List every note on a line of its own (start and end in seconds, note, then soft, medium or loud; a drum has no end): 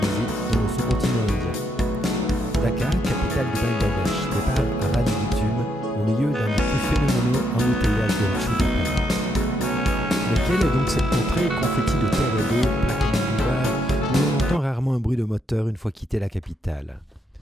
0.00 0.21 B1 medium
0.00 0.53 B2 medium
0.00 2.26 D#3 medium
0.00 2.51 D#3 medium
0.00 0.02 A3 loud
0.00 6.54 A3 medium
0.00 0.24 A3 medium
0.00 2.26 B3 medium
0.00 6.54 B3 medium
0.00 0.03 D#4 loud
0.00 0.25 D#4 medium
0.00 0.03 F#4 loud
0.00 2.26 F#4 medium
0.00 2.51 F#4 medium
0.00 0.25 F#4 medium
0.00 0.54 G#4 medium
0.00 0.03 B4 loud
0.00 0.25 B4 loud
0.00 snare loud
0.00 closed hi-hat medium
0.05 0.41 A3 medium
0.27 0.46 B1 medium
0.27 0.50 A3 medium
0.27 0.50 D#4 medium
0.27 0.50 F#4 medium
0.27 0.50 B4 medium
0.27 open hi-hat medium
0.52 0.71 B1 loud
0.52 1.25 B2 medium
0.52 0.75 A3 loud
0.52 0.75 D#4 loud
0.52 0.75 F#4 loud
0.52 0.75 G#4 loud
0.52 kick loud
0.52 closed hi-hat medium
0.78 0.97 B1 medium
0.78 1.00 A3 medium
0.78 1.00 D#4 medium
0.78 1.00 F#4 medium
0.78 1.01 B4 medium
0.78 closed hi-hat medium
0.91 kick medium
1.03 1.22 B1 medium
1.03 1.25 A3 medium
1.03 1.25 D#4 medium
1.03 1.26 F#4 medium
1.03 1.26 A4 medium
1.03 snare loud
1.03 closed hi-hat medium
1.29 1.56 B2 loud
1.29 1.51 A3 medium
1.29 1.51 D#4 medium
1.29 1.51 F#4 medium
1.29 1.51 B4 loud
1.29 kick medium
1.29 closed hi-hat medium
1.54 1.76 A3 medium
1.54 1.76 D#4 medium
1.54 1.76 F#4 medium
1.54 1.76 B4 loud
1.54 closed hi-hat medium
1.78 1.97 B1 medium
1.78 2.01 A3 loud
1.78 2.01 D#4 loud
1.78 2.01 F#4 loud
1.78 2.02 B4 loud
1.78 kick medium
1.78 closed hi-hat medium
2.04 2.23 B1 medium
2.04 2.26 A3 loud
2.04 2.26 D#4 loud
2.04 2.27 F#4 loud
2.04 2.27 A4 loud
2.04 snare loud
2.04 closed hi-hat medium
2.29 2.48 B1 loud
2.29 2.51 A3 medium
2.29 2.52 D#4 medium
2.29 2.52 F#4 medium
2.29 2.52 B4 loud
2.29 kick medium
2.29 open hi-hat medium
2.54 2.73 F#1 medium
2.54 6.29 E3 medium
2.54 6.54 E3 medium
2.54 2.77 A3 loud
2.54 6.29 C#4 medium
2.54 2.77 E4 loud
2.54 6.29 G#4 medium
2.54 4.54 G#4 medium
2.54 2.77 G#4 loud
2.54 2.77 B4 loud
2.54 kick loud
2.54 closed hi-hat medium
2.79 2.98 F#1 medium
2.79 3.02 A3 medium
2.79 2.92 B3 medium
2.79 3.02 E4 medium
2.79 3.02 G#4 medium
2.79 3.02 B4 medium
2.79 closed hi-hat medium
2.92 kick medium
3.05 3.24 F#1 loud
3.05 3.27 A3 medium
3.05 3.52 C#4 medium
3.05 3.27 E4 medium
3.05 3.27 G#4 medium
3.05 3.28 C#5 medium
3.05 snare loud
3.05 closed hi-hat medium
3.30 3.58 F#2 medium
3.30 3.52 A3 medium
3.30 3.53 E4 medium
3.30 3.53 G#4 medium
3.30 3.53 B4 medium
3.30 closed hi-hat medium
3.55 3.77 A3 medium
3.55 4.07 C#4 loud
3.55 3.78 E4 medium
3.55 3.78 G#4 medium
3.55 3.78 B4 medium
3.55 closed hi-hat loud
3.80 3.99 F#1 medium
3.80 4.03 A3 medium
3.80 4.03 E4 medium
3.80 4.03 G#4 medium
3.80 4.03 B4 loud
3.80 kick medium
3.80 closed hi-hat medium
4.05 4.24 F#1 medium
4.05 4.28 A3 medium
4.05 4.44 E4 medium
4.05 4.28 E4 medium
4.05 4.29 G#4 medium
4.05 4.29 B4 loud
4.05 snare loud
4.05 closed hi-hat medium
4.31 4.49 F#1 loud
4.31 4.53 A3 medium
4.31 4.53 E4 medium
4.31 4.54 G#4 medium
4.31 4.54 C#5 medium
4.31 open hi-hat medium
4.56 4.74 F#1 loud
4.56 4.79 A3 loud
4.56 4.79 E4 loud
4.56 6.56 G#4 medium
4.56 4.79 G#4 loud
4.56 4.79 C#5 loud
4.56 kick loud
4.56 closed hi-hat medium
4.81 5.00 F#1 loud
4.81 5.04 A3 medium
4.81 5.04 E4 medium
4.81 5.04 G#4 medium
4.81 5.04 B4 medium
4.81 closed hi-hat medium
4.94 kick medium
5.07 5.33 F#1 loud
5.07 5.29 A3 medium
5.07 5.29 E4 medium
5.07 5.29 G#4 medium
5.07 5.30 C#5 medium
5.07 snare loud
5.07 closed hi-hat medium
5.32 5.50 F#2 loud
5.32 5.54 A3 medium
5.32 5.54 E4 medium
5.32 5.54 G#4 medium
5.32 5.55 C#5 loud
5.32 kick medium
5.32 closed hi-hat medium
5.57 5.79 A3 medium
5.57 5.79 E4 medium
5.57 5.79 G#4 medium
5.57 5.80 B4 loud
5.82 6.04 A3 loud
5.82 6.05 E4 medium
5.82 6.05 G#4 loud
5.82 6.05 C#5 loud
6.07 6.29 A3 loud
6.07 6.30 E4 loud
6.07 6.30 G#4 loud
6.07 6.30 C#5 loud
6.32 6.55 A3 medium
6.32 6.48 B3 medium
6.32 6.55 E4 medium
6.32 6.55 G#4 medium
6.32 6.55 B4 medium
6.47 6.59 D#4 loud
6.57 6.76 B1 loud
6.57 7.30 B2 medium
6.57 10.57 D#3 medium
6.57 6.80 A3 loud
6.57 10.57 A3 medium
6.57 12.59 B3 medium
6.57 6.80 B3 medium
6.57 7.30 C#4 loud
6.57 6.80 D#4 medium
6.57 10.57 F#4 medium
6.57 6.80 F#4 loud
6.57 6.80 B4 loud
6.57 kick loud
6.57 crash loud
6.82 7.01 B1 loud
6.82 7.05 A3 medium
6.82 7.05 B3 medium
6.82 7.05 D#4 medium
6.82 7.05 F#4 medium
6.82 7.05 B4 medium
6.82 closed hi-hat medium
6.96 kick medium
7.08 7.27 B1 medium
7.08 7.30 A3 medium
7.08 7.30 B3 medium
7.08 7.31 D#4 medium
7.08 7.31 F#4 medium
7.08 7.31 C#5 medium
7.08 snare loud
7.08 closed hi-hat medium
7.08 tambourine medium
7.33 7.52 B1 loud
7.33 7.56 A3 medium
7.33 7.56 B3 medium
7.33 7.56 D#4 medium
7.33 7.56 F#4 medium
7.33 7.56 B4 loud
7.33 closed hi-hat medium
7.58 7.77 B1 loud
7.58 7.80 A3 loud
7.58 7.81 B3 medium
7.58 8.38 B3 loud
7.58 7.81 D#4 medium
7.58 7.81 F#4 medium
7.58 7.81 B4 loud
7.58 closed hi-hat loud
7.83 8.02 B1 medium
7.83 8.06 A3 medium
7.83 8.06 B3 medium
7.83 8.06 D#4 medium
7.83 8.06 F#4 medium
7.83 8.06 B4 medium
7.83 kick medium
7.83 closed hi-hat medium
8.08 8.28 B1 loud
8.08 8.31 A3 medium
8.08 8.31 B3 medium
8.08 8.31 D#4 medium
8.08 8.31 F#4 medium
8.08 8.32 B4 medium
8.08 snare loud
8.08 closed hi-hat medium
8.08 tambourine medium
8.33 8.52 B1 loud
8.33 8.56 A3 medium
8.33 8.56 B3 medium
8.33 8.50 C#4 loud
8.33 8.56 D#4 medium
8.33 8.57 F#4 medium
8.33 8.57 A4 medium
8.33 open hi-hat medium
8.48 8.62 E4 loud
8.59 8.78 B1 loud
8.59 9.31 B2 medium
8.59 8.82 A3 loud
8.59 8.82 B3 loud
8.59 8.82 D#4 loud
8.59 9.36 D#4 loud
8.59 8.82 F#4 loud
8.59 8.82 B4 loud
8.59 kick loud
8.59 closed hi-hat medium
8.84 9.03 B1 loud
8.84 9.07 A3 medium
8.84 9.07 B3 medium
8.84 9.07 D#4 medium
8.84 9.07 F#4 medium
8.84 9.07 B4 medium
8.84 closed hi-hat medium
8.97 kick medium
9.09 9.28 B1 loud
9.09 9.32 A3 medium
9.09 9.32 B3 medium
9.09 9.32 D#4 medium
9.09 9.32 F#4 medium
9.09 9.33 B4 medium
9.09 snare loud
9.09 closed hi-hat loud
9.09 tambourine medium
9.35 9.53 B1 loud
9.35 9.57 A3 medium
9.35 9.57 B3 medium
9.35 9.57 D#4 medium
9.35 9.58 F#4 medium
9.35 9.58 G#4 loud
9.35 kick medium
9.35 closed hi-hat medium
9.59 9.79 B1 loud
9.59 9.82 A3 loud
9.59 9.82 B3 medium
9.59 10.33 C#4 loud
9.59 9.82 D#4 medium
9.59 9.83 F#4 loud
9.59 9.83 A4 loud
9.59 closed hi-hat medium
9.85 10.04 B1 medium
9.85 10.07 A3 medium
9.85 10.08 B3 medium
9.85 10.08 D#4 medium
9.85 10.08 F#4 medium
9.85 10.08 B4 medium
9.85 kick medium
9.85 closed hi-hat medium
10.10 10.29 B1 medium
10.10 10.33 A3 medium
10.10 10.33 B3 medium
10.10 10.33 D#4 medium
10.10 10.33 F#4 medium
10.10 10.33 G#4 medium
10.10 snare loud
10.10 closed hi-hat medium
10.10 tambourine medium
10.36 10.54 B1 medium
10.36 10.58 A3 medium
10.36 10.58 B3 medium
10.36 10.51 D#4 loud
10.36 10.58 D#4 medium
10.36 10.59 F#4 medium
10.36 10.59 C#5 medium
10.36 kick medium
10.36 open hi-hat medium
10.50 10.64 F#4 loud
10.60 10.79 F#1 loud
10.60 14.59 A2 medium
10.60 14.59 G#3 medium
10.60 10.83 A3 loud
10.60 14.59 E4 medium
10.60 10.83 E4 loud
10.60 11.38 E4 loud
10.60 10.83 F#4 loud
10.60 10.84 G#4 loud
10.60 10.84 B4 loud
10.60 kick loud
10.60 closed hi-hat medium
10.86 11.05 F#1 loud
10.86 11.09 A3 medium
10.86 11.09 E4 medium
10.86 11.09 F#4 medium
10.86 11.09 G#4 medium
10.86 11.09 B4 medium
10.86 closed hi-hat medium
10.99 kick loud
11.11 11.30 F#1 loud
11.11 11.34 A3 medium
11.11 11.34 E4 medium
11.11 11.34 F#4 medium
11.11 11.34 G#4 medium
11.11 11.34 B4 medium
11.11 snare loud
11.11 closed hi-hat loud
11.11 tambourine medium
11.36 11.55 F#1 loud
11.36 11.59 A3 medium
11.36 11.49 D#4 loud
11.36 11.59 E4 medium
11.36 11.59 F#4 medium
11.36 11.59 G#4 medium
11.36 11.59 B4 medium
11.36 closed hi-hat medium
11.50 11.64 F#4 loud
11.61 11.80 F#1 loud
11.61 11.84 A3 loud
11.61 11.84 E4 loud
11.61 12.40 E4 loud
11.61 11.84 F#4 medium
11.61 11.84 G#4 medium
11.61 11.85 C#5 loud
11.61 closed hi-hat loud
11.87 12.06 F#1 medium
11.87 12.09 A3 medium
11.87 12.09 E4 medium
11.87 12.10 F#4 medium
11.87 12.10 G#4 medium
11.87 12.10 B4 medium
11.87 kick medium
11.87 closed hi-hat medium
12.12 12.31 F#1 loud
12.12 12.35 A3 medium
12.12 12.35 E4 medium
12.12 12.35 F#4 medium
12.12 12.35 G#4 medium
12.12 12.35 B4 medium
12.12 snare loud
12.12 closed hi-hat medium
12.12 tambourine medium
12.37 12.56 F#1 loud
12.37 12.60 A3 medium
12.37 12.52 B3 medium
12.37 12.60 E4 medium
12.37 12.60 F#4 medium
12.37 12.60 G#4 medium
12.37 12.60 C#5 medium
12.37 open hi-hat medium
12.51 12.64 D#4 loud
12.63 12.81 F#1 loud
12.63 12.85 A3 loud
12.63 13.39 C#4 loud
12.63 14.59 C#4 medium
12.63 12.85 E4 medium
12.63 12.86 F#4 loud
12.63 12.86 G#4 loud
12.63 12.86 C#5 loud
12.63 kick loud
12.63 closed hi-hat medium
12.88 13.06 F#1 loud
12.88 13.10 A3 medium
12.88 13.11 F#4 medium
12.88 13.11 G#4 medium
12.88 13.11 C#5 medium
12.88 closed hi-hat medium
13.01 13.09 E3 medium
13.01 13.09 C#4 medium
13.01 13.09 G#4 loud
13.01 kick medium
13.14 13.32 F#1 loud
13.14 13.36 A3 medium
13.14 13.36 E4 medium
13.14 13.36 F#4 medium
13.14 13.36 G#4 medium
13.14 13.36 C#5 medium
13.14 snare loud
13.14 closed hi-hat loud
13.14 tambourine medium
13.38 13.57 F#1 loud
13.38 13.50 E3 medium
13.38 13.61 A3 medium
13.38 13.50 C#4 medium
13.38 14.11 C#4 medium
13.38 13.61 E4 medium
13.38 13.61 F#4 medium
13.38 13.61 G#4 medium
13.38 13.50 A4 loud
13.38 13.61 C#5 medium
13.38 kick medium
13.38 closed hi-hat medium
13.64 13.82 F#1 loud
13.64 13.75 E3 medium
13.64 13.86 A3 loud
13.64 13.75 C#4 medium
13.64 13.86 E4 medium
13.64 13.86 F#4 medium
13.64 13.86 G#4 medium
13.64 13.75 A4 medium
13.64 13.87 C#5 loud
13.64 closed hi-hat loud
13.89 14.07 F#1 loud
13.89 14.11 A3 medium
13.89 14.11 E4 medium
13.89 14.12 F#4 medium
13.89 14.12 G#4 medium
13.89 14.12 C#5 medium
13.89 kick medium
13.89 closed hi-hat medium
14.02 14.18 E3 medium
14.02 14.18 C#4 medium
14.02 14.18 A4 loud
14.14 14.33 F#1 loud
14.14 14.36 A3 medium
14.14 14.36 E4 medium
14.14 14.37 F#4 medium
14.14 14.37 G#4 medium
14.14 14.37 B4 loud
14.14 snare loud
14.14 closed hi-hat medium
14.14 tambourine medium
14.39 14.58 F#1 loud
14.39 14.59 A3 medium
14.39 14.55 B3 medium
14.39 14.59 E4 medium
14.39 14.59 F#4 medium
14.39 14.59 G#4 medium
14.39 14.59 C#5 medium
14.39 kick medium
14.39 closed hi-hat medium
14.54 14.59 D#4 loud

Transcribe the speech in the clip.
visite dans le sous-continent indien. Dhaka, capitale du Bangladesh, départ à ras de bitume, au milieu d'un des plus phénoménaux embouteillages de rickshaws de la planète. Mais quelle est donc cette contrée confetti de terre et d'eau, plat comme un buvard, où l'on entend rarement un bruit de moteur une fois quitté la capitale?